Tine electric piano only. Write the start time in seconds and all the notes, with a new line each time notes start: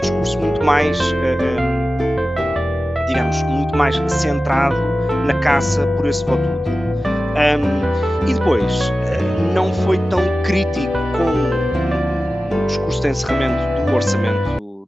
Already playing: C#5
0.61 A#4
0.80 D5
1.00 C5
1.39 D5
1.58 F5
2.18 C5
2.36 E5
2.56 D5
2.96 E5
3.14 G5
3.73 A4
4.11 C5
4.71 B4
5.09 A4
5.29 C5
5.49 B4
7.05 D5
7.83 B4
8.03 A4
8.41 B4
8.81 C#5
10.17 D5
10.95 B4
11.14 A4
11.20 G4
11.27 A4
11.45 D5
11.52 C5
11.91 D5
13.29 E5
13.88 D5
14.07 C5
14.27 B4